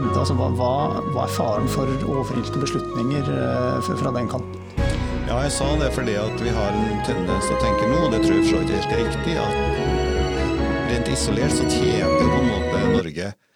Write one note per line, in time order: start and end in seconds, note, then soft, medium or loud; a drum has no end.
0.01 0.34 F#1 medium
0.01 0.80 F#2 medium
0.01 0.34 F#2 medium
0.01 0.55 F#2 medium
0.01 0.20 C#4 medium
0.01 0.20 F#4 medium
0.01 0.77 F#4 medium
0.01 0.10 C#5 medium
0.01 0.22 C#5 medium
0.01 0.21 C#6 medium
0.20 0.57 A#3 soft
0.20 0.58 A#4 medium
0.20 0.56 A#5 medium
0.39 1.15 A#4 medium
0.57 0.96 A#3 soft
0.57 0.78 B4 medium
0.57 0.79 B4 medium
0.57 0.76 B5 medium
0.77 1.10 G1 medium
0.77 1.10 G2 medium
0.77 1.56 G2 medium
0.77 0.96 A#3 medium
0.77 0.96 D#4 medium
0.77 1.16 A#4 medium
0.77 1.35 C#5 medium
0.77 1.36 C#5 medium
0.77 1.34 C#6 medium
0.98 1.33 A#3 medium
1.16 1.56 A#4 medium
1.16 1.54 A#4 medium
1.35 1.56 A#3 soft
1.35 1.55 D#5 medium
1.35 1.41 D#6 medium
1.54 1.87 G#1 medium
1.54 2.31 G#2 medium
1.54 1.87 G#2 medium
1.54 1.73 B3 medium
1.54 1.73 D#4 medium
1.54 2.30 G#4 medium
1.54 2.11 C#5 medium
1.54 2.12 C#5 medium
1.54 2.15 C#6 loud
1.73 2.11 B3 soft
1.93 3.14 G#4 medium
2.12 2.50 B3 soft
2.12 2.32 B4 medium
2.12 2.33 B5 medium
2.31 2.65 G#1 medium
2.31 2.65 G#2 medium
2.31 3.14 G#2 medium
2.31 2.50 B3 medium
2.31 3.11 F4 medium
2.31 2.50 F4 medium
2.31 2.91 D#5 medium
2.31 2.93 D#6 medium
2.51 2.90 B3 soft
2.71 3.14 F4 soft
2.91 3.32 B3 soft
2.91 3.12 C#5 medium
2.91 3.12 C#6 medium
3.11 3.47 F#1 medium
3.11 3.94 F#2 medium
3.11 3.47 F#2 medium
3.11 3.32 B3 medium
3.11 3.32 F#4 medium
3.11 4.54 F#4 medium
3.11 3.54 D#5 medium
3.11 3.55 D#5 medium
3.11 3.56 D#6 medium
3.33 3.73 B3 soft
3.53 4.34 C#5 medium
3.53 4.37 C#5 medium
3.53 4.37 C#6 medium
3.75 3.97 B3 soft
3.95 4.30 F#1 medium
3.95 4.79 F#2 soft
3.95 4.30 F#2 medium
3.95 4.15 A#3 medium
3.95 4.15 F#4 medium
4.17 4.57 A#3 soft
4.37 5.19 F#4 soft
4.58 4.80 A#3 soft
4.76 4.82 B1 medium
4.76 5.37 B2 medium
4.76 6.47 B2 medium
4.76 4.82 D#3 medium
4.76 4.82 F#3 medium
4.76 4.87 C#4 medium
4.76 6.41 F#4 medium
4.76 6.41 B4 medium
4.76 4.97 C#5 medium
4.76 4.98 C#6 loud
4.76 concert bass drum medium
4.76 crash medium
4.88 4.93 B1 medium
4.88 4.93 D#3 medium
4.88 4.93 D#4 soft
4.97 5.03 B1 medium
4.97 5.03 D#3 soft
4.97 5.42 B3 medium
4.97 5.40 B3 medium
4.97 5.03 B3 soft
4.97 5.40 B3 medium
4.97 5.40 B4 medium
4.97 5.41 B5 medium
5.10 5.14 B1 medium
5.10 5.15 D#3 medium
5.10 5.15 F#3 medium
5.20 5.24 B1 medium
5.20 5.25 D#3 soft
5.20 5.25 D#4 soft
5.20 6.03 F#4 medium
5.30 5.34 B1 medium
5.30 5.35 D#3 medium
5.30 5.35 B3 medium
5.40 5.45 B1 medium
5.40 5.45 D#3 medium
5.40 5.45 F#3 medium
5.40 5.82 B3 soft
5.40 5.64 C#4 medium
5.40 5.62 C#4 medium
5.40 5.63 C#5 medium
5.40 5.61 C#6 medium
5.61 5.66 B1 medium
5.61 5.66 D#3 medium
5.61 5.66 F#3 medium
5.61 7.48 F#3 medium
5.61 6.03 D#4 medium
5.61 6.01 G#4 medium
5.61 6.06 D#5 medium
5.61 6.04 D#6 medium
5.72 5.76 B1 medium
5.72 5.77 D#3 medium
5.72 5.77 D#4 medium
5.83 5.87 B1 medium
5.83 5.87 D#3 medium
5.83 6.23 B3 medium
5.83 5.88 B3 medium
5.93 5.98 B1 medium
5.93 5.97 D#3 medium
5.93 5.97 F#3 medium
6.03 6.24 F#4 medium
6.03 6.13 F#4 medium
6.03 6.45 F#4 medium
6.03 6.84 F#4 medium
6.03 6.24 F#5 medium
6.03 6.24 F#6 medium
6.14 6.18 B1 medium
6.14 6.18 D#3 medium
6.14 6.18 B3 medium
6.23 6.28 B1 medium
6.23 6.28 D#3 medium
6.23 6.29 F#3 medium
6.23 6.47 B3 soft
6.23 6.34 E4 medium
6.23 6.31 E5 medium
6.23 6.44 E6 medium
6.34 6.39 B1 medium
6.34 6.39 D#3 medium
6.34 6.38 D#4 medium
6.44 6.49 C2 medium
6.44 7.26 C3 medium
6.44 6.49 G#3 medium
6.44 6.49 C4 medium
6.44 6.65 F#4 medium
6.44 6.54 F#4 medium
6.44 9.71 G#4 medium
6.44 6.87 A#4 medium
6.44 8.11 D#5 medium
6.44 6.67 F#5 medium
6.44 6.66 F#6 loud
6.55 6.59 C2 medium
6.55 6.60 G#3 medium
6.55 6.60 F#4 medium
6.65 6.70 C2 medium
6.65 7.06 G#3 soft
6.65 6.70 G#3 medium
6.65 6.70 D#4 medium
6.65 7.08 G#4 medium
6.65 7.07 G#4 medium
6.65 7.08 G#5 medium
6.65 7.06 G#6 loud
6.76 6.80 C2 medium
6.76 6.80 G#3 medium
6.76 6.80 C4 medium
6.85 6.91 C2 medium
6.85 6.91 G#3 soft
6.85 7.68 F#4 medium
6.85 6.91 F#4 medium
6.85 7.27 G#4 medium
6.97 7.01 C2 medium
6.97 7.01 G#3 medium
6.97 7.01 D#4 medium
7.07 7.12 C2 medium
7.07 7.89 G#3 medium
7.07 7.12 G#3 medium
7.07 7.12 C4 loud
7.07 7.27 A#4 medium
7.07 7.29 A#4 medium
7.07 7.27 A#5 medium
7.07 7.15 A#6 loud
7.27 7.33 C2 medium
7.27 8.12 C3 medium
7.27 7.33 G#3 medium
7.27 7.33 C4 medium
7.27 7.69 G#4 medium
7.27 8.09 C5 loud
7.27 8.10 C5 medium
7.27 8.12 C6 medium
7.27 8.09 C7 loud
7.39 7.43 C2 medium
7.39 7.43 G#3 medium
7.39 7.44 F#4 medium
7.49 7.54 C2 medium
7.49 8.13 F#3 medium
7.49 7.53 G#3 medium
7.49 7.53 D#4 medium
7.59 7.64 C2 medium
7.59 7.64 G#3 medium
7.59 7.64 C4 medium
7.70 8.11 D#4 medium
7.70 8.13 F#4 medium
7.80 7.84 C2 medium
7.80 7.85 G#3 medium
7.80 7.84 D#4 medium
7.90 7.95 C2 medium
7.90 8.92 G#3 medium
7.90 7.95 G#3 medium
7.90 7.95 C4 medium
8.01 8.05 C2 medium
8.01 8.05 G#3 medium
8.01 8.05 F#4 medium
8.10 8.15 C#2 medium
8.10 9.74 C#3 medium
8.10 8.16 G#3 medium
8.10 8.71 E4 medium
8.10 8.51 E4 medium
8.10 8.73 E4 medium
8.10 8.75 E5 loud
8.10 12.21 E5 medium
8.10 8.71 E6 loud
8.21 8.25 C#2 medium
8.21 8.26 G#3 medium
8.21 8.26 E4 medium
8.31 8.36 C#2 medium
8.31 8.36 G#3 medium
8.31 8.72 C#4 medium
8.31 8.36 C#4 medium
8.42 8.46 C#2 medium
8.42 8.46 G#3 medium
8.51 8.56 C#2 medium
8.51 8.56 G#3 medium
8.51 8.55 E4 medium
8.51 9.34 G#4 medium
8.51 9.33 G#4 medium
8.61 8.67 C#2 medium
8.61 8.65 G#3 medium
8.61 8.66 C#4 medium
8.71 8.77 C#2 medium
8.71 8.76 G#3 medium
8.71 9.13 C#4 medium
8.71 8.81 G#4 medium
8.71 8.93 G#4 medium
8.71 8.95 G#5 medium
8.71 8.93 G#6 loud
8.91 8.98 C#2 loud
8.91 8.97 G#3 medium
8.91 9.77 G#3 medium
8.91 9.33 A#4 medium
8.91 9.35 A#4 medium
8.91 9.37 A#5 loud
8.91 9.34 A#6 loud
9.04 9.08 C#2 medium
9.04 9.08 G#3 medium
9.04 9.08 E4 medium
9.14 9.19 C#2 medium
9.14 9.19 G#3 medium
9.14 9.54 C#4 medium
9.14 9.18 C#4 medium
9.24 9.28 C#2 loud
9.24 9.30 G#3 medium
9.34 9.75 G#4 medium
9.34 9.74 G#4 loud
9.34 9.77 G#4 medium
9.34 9.75 B4 medium
9.34 9.76 G#5 medium
9.34 9.75 G#6 loud
9.44 9.48 C#2 medium
9.44 9.50 G#3 medium
9.44 9.49 C#4 medium
9.55 9.59 C#2 loud
9.55 9.59 G#3 medium
9.55 9.95 C#4 medium
9.65 9.70 C#2 medium
9.65 9.70 G#3 medium
9.65 9.69 E4 medium
9.73 9.79 C#2 loud
9.73 10.57 C#3 medium
9.73 9.80 A#3 medium
9.73 9.80 C#4 medium
9.73 10.38 F#4 medium
9.73 10.37 F#4 loud
9.73 11.36 A#4 medium
9.73 10.16 A#4 medium
9.73 10.36 F#5 loud
9.73 10.37 F#6 loud
9.86 9.90 C#2 medium
9.86 9.90 C#4 medium
9.86 9.90 E4 medium
9.95 10.00 C#2 medium
9.95 10.36 C#4 medium
9.95 10.01 C#4 medium
10.06 10.10 C#2 loud
10.06 10.10 A#3 medium
10.06 10.11 C#4 medium
10.16 10.21 C#2 medium
10.16 10.21 C#4 medium
10.16 10.21 E4 medium
10.16 10.58 G#4 medium
10.27 10.31 C#2 medium
10.27 10.32 C#4 medium
10.36 10.42 C#2 loud
10.36 10.42 A#3 loud
10.36 11.19 C#4 medium
10.36 10.42 C#4 loud
10.36 10.57 E4 loud
10.36 10.57 E4 medium
10.36 10.44 E5 medium
10.36 10.58 E6 loud
10.57 10.62 C#2 loud
10.57 11.42 C#3 medium
10.57 10.63 A#3 loud
10.57 11.18 C#4 medium
10.57 10.62 C#4 loud
10.57 10.98 F#4 medium
10.57 11.19 C#5 loud
10.57 11.20 C#6 loud
10.69 10.73 C#2 medium
10.69 10.73 C#4 medium
10.69 10.73 E4 medium
10.79 10.83 C#2 medium
10.79 11.42 A#3 medium
10.79 10.84 C#4 medium
10.89 10.93 C#2 loud
10.89 10.93 A#3 loud
10.89 10.93 C#4 medium
10.99 11.39 E4 medium
10.99 11.42 A#4 medium
11.09 11.14 C#2 medium
11.09 11.14 C#4 medium
11.19 11.24 C#2 loud
11.19 11.24 A#3 loud
11.19 11.23 C#4 medium
11.19 11.42 C#4 medium
11.30 11.35 C#2 medium
11.30 11.34 C#4 medium
11.30 11.34 E4 medium
11.39 11.45 D#2 loud
11.39 12.21 D#3 medium
11.39 11.44 B3 loud
11.39 12.20 D#4 loud
11.39 11.97 F#4 loud
11.39 12.03 F#4 medium
11.39 13.02 B4 medium
11.39 11.97 F#5 loud
11.39 11.97 F#6 loud
11.50 11.55 D#2 medium
11.50 11.54 B3 medium
11.50 11.54 F#4 medium
11.60 11.65 D#2 medium
11.60 11.64 B3 medium
11.60 12.00 B3 medium
11.60 11.64 D#4 medium
11.70 11.75 D#2 loud
11.70 11.74 B3 medium
11.79 11.85 D#2 medium
11.79 11.84 B3 medium
11.79 11.84 F#4 medium
11.79 12.62 B4 medium
11.90 11.96 D#2 medium
11.90 11.95 B3 medium
11.90 11.95 D#4 medium
12.00 12.06 D#2 loud
12.00 12.05 B3 loud
12.00 12.83 B3 medium
12.00 12.21 C#5 loud
12.00 12.23 C#5 loud
12.00 12.24 C#6 loud
12.00 12.22 C#7 loud
12.21 12.26 D#2 loud
12.21 13.02 D#3 medium
12.21 12.25 B3 loud
12.21 13.02 F#4 medium
12.21 12.84 B4 loud
12.21 12.83 B4 medium
12.21 13.02 D#5 medium
12.21 12.83 B5 loud
12.21 12.84 B6 loud
12.31 12.36 D#2 medium
12.31 12.36 B3 medium
12.31 12.36 F#4 medium
12.41 12.47 D#2 medium
12.41 12.45 B3 medium
12.41 12.46 D#4 medium
12.41 13.02 F#4 medium
12.52 12.57 D#2 loud
12.52 12.56 B3 medium
12.73 12.78 D#2 medium
12.73 12.78 B3 medium
12.73 12.77 D#4 medium
12.83 12.88 D#2 loud
12.83 12.87 B3 loud
12.83 13.02 B3 medium
12.83 13.02 A#4 medium
12.83 13.02 A#4 loud
12.83 12.89 A#5 medium
12.83 13.02 A#6 loud
12.94 12.98 D#2 medium
12.94 12.98 B3 medium
12.94 12.98 F#4 medium